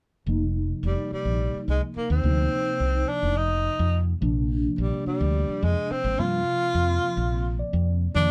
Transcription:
0.26 fretless electric bass F1, tine electric piano C3 F3 A#3 D#4
0.83 fretless electric bass F1, tenor saxophone G3
1.12 tenor saxophone G3, muted fretless electric bass stroke
1.25 fretless electric bass A#1
1.53 muted fretless electric bass stroke
1.68 fretless electric bass C2, tenor saxophone G#3
1.96 tenor saxophone A#3, muted fretless electric bass stroke
2.10 fretless electric bass D#2, tenor saxophone C4
2.23 fretless electric bass D2, tine electric piano C3 F3 A#3 D#4
2.80 fretless electric bass C2
3.08 tenor saxophone D4
3.23 fretless electric bass F1
3.37 tenor saxophone D#4
3.79 fretless electric bass F2
4.20 fretless electric bass A#1, tine electric piano C3 F3 A#3 D4
4.78 fretless electric bass A#1, tenor saxophone G3
5.06 tenor saxophone G3, muted fretless electric bass stroke
5.21 fretless electric bass D2
5.48 muted fretless electric bass stroke
5.63 fretless electric bass F2, tenor saxophone G#3
5.91 tenor saxophone C4, muted fretless electric bass stroke
6.04 fretless electric bass G#1
6.18 fretless electric bass G2, tine electric piano C3 F3 A#3 C4, tenor saxophone F4
6.75 fretless electric bass F2
7.17 fretless electric bass A#1
7.59 tine electric piano D5
7.73 fretless electric bass F2
8.15 fretless electric bass F2, tine electric piano C3 D#3 F3 A#3, tenor saxophone D4

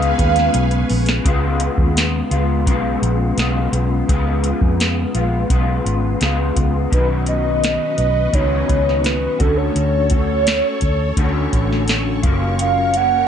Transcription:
Already playing: fingered electric bass C#2, clean electric guitar C#3 G#3 B3 F4, string machine B4 F5 G#5 C#6, soft synth lead F5
0.02 closed hi-hat
0.19 fingered electric bass D#2, kick, closed hi-hat
0.36 snare, closed hi-hat
0.54 fingered electric bass B1, closed hi-hat
0.71 closed hi-hat
0.90 fingered electric bass A#1, open hi-hat
1.06 snare, closed hi-hat
1.24 fingered electric bass C#2, clean electric guitar C#3 G#3 B3 F4, kick, closed hi-hat
1.60 closed hi-hat
1.78 fingered electric bass D#2, kick
1.97 snare, closed hi-hat
2.31 fingered electric bass C#2, clean electric guitar G#3 B3 F4, closed hi-hat
2.66 fingered electric bass B1, clean electric guitar C#3 G#3 B3 F4, kick, closed hi-hat
3.02 fingered electric bass A#1, closed hi-hat
3.37 fingered electric bass B1, clean electric guitar C#3 G#3 B3 F4, snare, closed hi-hat
3.72 fingered electric bass B1, closed hi-hat
4.08 fingered electric bass C#2, clean electric guitar C#3 G#3 B3 F4, kick, closed hi-hat
4.44 closed hi-hat
4.61 fingered electric bass F2, kick
4.80 snare, closed hi-hat
5.14 fingered electric bass A#1, clean electric guitar G#3 B3 F4, closed hi-hat
5.50 fingered electric bass B1, clean electric guitar C#3 G#3 B3 F4, kick, closed hi-hat
5.85 fingered electric bass G#1, closed hi-hat
6.20 fingered electric bass C#2, clean electric guitar C#3 G#3 B3 F4, snare, closed hi-hat
6.56 fingered electric bass C#2, kick, closed hi-hat
6.91 fingered electric bass B1, clean electric guitar B2 D#3 F#3, string machine B4 D#5 C#6, soft synth lead B4, kick, closed hi-hat
6.95 clean electric guitar C#4 D#4
7.26 soft synth lead D#5, closed hi-hat
7.64 snare, closed hi-hat
7.98 fingered electric bass B1, soft synth lead D#5, closed hi-hat
8.33 fingered electric bass C#2, clean electric guitar B2 D#3 F#3 C#4 D#4, soft synth lead C#5, kick, closed hi-hat
8.69 fingered electric bass C#2, kick, closed hi-hat
8.89 snare
9.04 soft synth lead B4, snare, closed hi-hat
9.39 fingered electric bass D2, clean electric guitar D3 A3 C#4 F#4, string machine A4 C#5, soft synth lead A4, kick, closed hi-hat
9.57 soft synth lead C#5
9.76 fingered electric bass D2, closed hi-hat
10.10 clean electric guitar A3 C#4 F#4, kick, closed hi-hat
10.47 snare, closed hi-hat
10.81 fingered electric bass D2, kick, closed hi-hat
11.17 fingered electric bass D2, clean electric guitar D3 A3 C#4 F#4, kick, closed hi-hat
11.53 fingered electric bass A1, kick, closed hi-hat
11.73 snare
11.88 snare, closed hi-hat
12.23 fingered electric bass F#1, clean electric guitar F#3 A#3 C#4 F4, string machine A#4 C#5, kick, closed hi-hat
12.59 soft synth lead F5, closed hi-hat
12.94 clean electric guitar A#3 C#4, soft synth lead F#5, closed hi-hat

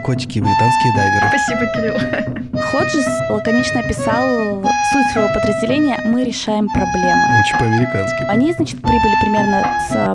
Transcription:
Already playing: dizi E5
0.15 taiko low-mid, taiko mid, taiko high
0.29 taiko high
0.42 dizi A5, taiko low-mid, taiko mid, taiko high
0.67 taiko high
0.81 taiko high
0.94 dizi G#5, taiko low-mid, taiko mid, taiko high
1.21 taiko rim, taiko high
1.47 dizi E5, taiko low-mid, taiko mid, taiko high
1.61 taiko low-mid, taiko mid
1.74 dizi D#5, taiko low-mid, taiko mid, taiko high
1.87 taiko low-mid, taiko mid, taiko high
2.00 taiko low-mid, taiko mid, taiko high
2.26 taiko low-mid, taiko mid, taiko high
2.40 taiko high
2.53 dizi D#5, taiko low-mid, taiko mid, taiko high
2.78 taiko low-mid, taiko mid, taiko high
2.94 taiko high
3.05 dizi E5, taiko low-mid, taiko mid, taiko high
3.18 taiko low-mid, taiko mid
3.32 taiko low-mid, taiko mid, taiko high
3.44 dizi D#5, taiko low-mid, taiko mid
3.58 taiko low-mid, taiko mid, taiko high
3.71 taiko low-mid, taiko mid
3.84 taiko low-mid, taiko mid, taiko high
3.97 dizi C#5, taiko low-mid, taiko mid, taiko high
4.09 dizi D#5, taiko low-mid, taiko mid, taiko high
4.39 taiko high
4.52 taiko high
4.64 dizi G#5, taiko high
4.91 taiko high
5.05 taiko high
5.16 dizi E5, taiko low-mid, taiko mid, taiko high
5.30 taiko low-mid, taiko mid
5.42 taiko low-mid, taiko mid, taiko high
5.58 taiko high
5.69 dizi D#5, taiko low-mid, taiko mid, taiko high
5.98 taiko high
6.11 taiko high
6.24 taiko high
6.49 taiko high
6.62 taiko high
6.67 dizi A5
6.74 dizi G#5, taiko, taiko low-mid, taiko mid, taiko high
7.03 taiko high
7.16 taiko high
7.27 taiko low-mid, taiko mid, taiko high
7.53 taiko rim, taiko high
7.73 dizi G#5
7.78 dizi E5, taiko low-mid, taiko mid, taiko high
7.93 taiko low-mid, taiko mid
8.06 taiko low-mid, taiko mid, taiko high
8.19 taiko low-mid, taiko mid, taiko high
8.32 taiko low-mid, taiko mid, taiko high
8.58 taiko low-mid, taiko mid, taiko high
8.73 taiko high
8.84 dizi A5, taiko, taiko low-mid, taiko mid, taiko high
9.13 taiko high
9.27 taiko high
9.36 dizi G#5, taiko low-mid, taiko mid, taiko high
9.64 taiko rim, taiko high
9.90 dizi E5, taiko low-mid, taiko mid, taiko high
10.03 taiko low-mid

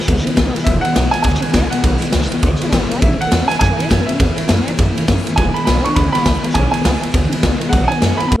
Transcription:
0.07 upright bass D2, steel-string acoustic guitar E3 G#3 B3 E4, kick, ride
0.24 steel-string acoustic guitar E3 G#3 B3 E4, muted upright bass stroke, ride
0.36 upright bass C#2, steel-string acoustic guitar E2 B2 E3 G#3 B3 E4, kick, snare, ride
0.54 steel-string acoustic guitar E3 G#3 B3 E4, muted upright bass stroke, ride
0.64 upright bass E1, steel-string acoustic guitar E2 B2 E3 G#3 B3 E4, upright piano E5, kick, ride
0.81 steel-string acoustic guitar E4, upright piano F#5, muted upright bass stroke, ride
0.86 steel-string acoustic guitar E3 G#3 B3
0.94 upright bass B1, steel-string acoustic guitar E2 B2 E3 G#3 B3 E4, snare, ride
1.11 steel-string acoustic guitar G#3 B3 E4, upright piano G#5, snare, ride
1.16 steel-string acoustic guitar E3
1.23 upright bass D2, steel-string acoustic guitar E3 G#3 B3 E4, upright piano G#5, kick, ride
1.42 steel-string acoustic guitar E3 G#3 B3 E4, muted upright bass stroke, ride
1.53 upright bass C#2, steel-string acoustic guitar E2 B2 E3 G#3 B3 E4, kick, snare, ride
1.70 steel-string acoustic guitar G#3 B3 E4, upright piano F#5, muted upright bass stroke, ride
1.75 steel-string acoustic guitar E3
1.84 upright bass B1, steel-string acoustic guitar E2 B2 E3 G#3 B3 E4, kick, ride
2.00 steel-string acoustic guitar E3 G#3 B3 E4, ride
2.13 upright bass C#2, steel-string acoustic guitar E2 B2 E3 G#3 B3 E4, snare, ride
2.31 steel-string acoustic guitar E3 G#3 B3 E4, muted upright bass stroke, ride
2.42 upright bass D2, steel-string acoustic guitar E3 G#3 B3 E4, kick, ride
2.60 steel-string acoustic guitar E3 G#3 B3 E4, muted upright bass stroke, ride
2.72 upright bass G#1, steel-string acoustic guitar E2 B2 E3 G#3 B3 E4, kick, snare, ride
2.91 steel-string acoustic guitar E3 G#3 B3 E4, muted upright bass stroke, ride
3.01 upright bass A1, steel-string acoustic guitar A2 E3 A3 C#4 E4, upright piano E5, kick, ride
3.19 steel-string acoustic guitar A3 C#4 E4, upright piano F#5, muted upright bass stroke, ride
3.31 upright bass E2, steel-string acoustic guitar A2 E3 A3 C#4 E4, snare, ride
3.48 steel-string acoustic guitar C#4 E4, upright piano G#5, muted upright bass stroke, snare, ride
3.52 steel-string acoustic guitar A3
3.59 upright bass F#2, steel-string acoustic guitar E3 A3 C#4 E4, upright piano G#5, kick, ride
3.79 steel-string acoustic guitar A3 C#4 E4, muted upright bass stroke, ride
3.89 upright bass F#2, steel-string acoustic guitar A2 E3 A3 C#4 E4, kick, snare, ride
4.06 steel-string acoustic guitar C#4 E4, upright piano E5, muted upright bass stroke, ride
4.11 steel-string acoustic guitar A3
4.19 upright bass E2, steel-string acoustic guitar A2 E3 A3 C#4 E4, kick, ride
4.37 steel-string acoustic guitar A3 C#4 E4, muted upright bass stroke, ride
4.48 upright bass F#2, steel-string acoustic guitar A2 E3 A3 C#4 E4, snare, ride
4.66 steel-string acoustic guitar A3 C#4 E4, muted upright bass stroke, ride
4.77 upright bass F#2, steel-string acoustic guitar E3 A3 C#4 E4, kick, ride
4.95 steel-string acoustic guitar A3 C#4 E4, muted upright bass stroke, ride
5.08 upright bass F#2, steel-string acoustic guitar A2 E3 A3 C#4 E4, kick, snare, ride
5.25 steel-string acoustic guitar A3 C#4 E4, muted upright bass stroke, ride
5.36 upright bass E1, steel-string acoustic guitar E2 B2 E3 G#3 B3 E4, upright piano G#5, kick, ride
5.54 steel-string acoustic guitar E3 G#3 B3 E4, upright piano B5, ride
5.65 upright bass B1, steel-string acoustic guitar E2 B2 E3 G#3 B3 E4, upright piano B5, snare, ride
5.84 steel-string acoustic guitar E3 G#3 B3 E4, upright piano C#6, muted upright bass stroke, ride
5.95 upright bass D2, steel-string acoustic guitar E3 G#3 B3 E4, upright piano B5, kick, ride
6.13 steel-string acoustic guitar G#3 B3 E4, upright piano B5, muted upright bass stroke, ride
6.17 steel-string acoustic guitar E3
6.24 upright bass C#2, steel-string acoustic guitar E2 B2 E3 G#3 B3 E4, kick, snare, ride
6.43 steel-string acoustic guitar E3 G#3 B3 E4, muted upright bass stroke, ride
6.54 upright bass B1, steel-string acoustic guitar E2 B2 E3 G#3 B3 E4, upright piano G#5, kick, ride
6.71 steel-string acoustic guitar G#3 B3 E4, upright piano G#5, ride
6.75 steel-string acoustic guitar E3
6.84 upright bass C#2, steel-string acoustic guitar E2 B2 E3 G#3 B3 E4, snare, ride
7.02 steel-string acoustic guitar E3 G#3 B3 E4, muted upright bass stroke, ride
7.14 upright bass D2, steel-string acoustic guitar E3 G#3 B3 E4, kick, ride
7.32 steel-string acoustic guitar E3 G#3 B3 E4, muted upright bass stroke, ride
7.43 upright bass C#2, steel-string acoustic guitar E2 B2 E3 G#3 B3 E4, kick, snare, ride
7.61 steel-string acoustic guitar E3 G#3 B3 E4, muted upright bass stroke, ride
7.69 upright bass B1, upright piano F#5, kick, ride
7.73 steel-string acoustic guitar B2 F#3 B3 D#4 F#4
7.88 steel-string acoustic guitar F#4, upright piano G#5, muted upright bass stroke, ride
7.93 steel-string acoustic guitar B3 D#4
8.02 upright bass F#2, steel-string acoustic guitar B2 F#3 B3 D#4 F#4, snare, ride
8.17 steel-string acoustic guitar F#4, upright piano B5, muted upright bass stroke, ride
8.23 steel-string acoustic guitar B3 D#4
8.28 upright bass A2, steel-string acoustic guitar F#3, upright piano B5, kick, ride
8.33 steel-string acoustic guitar B3

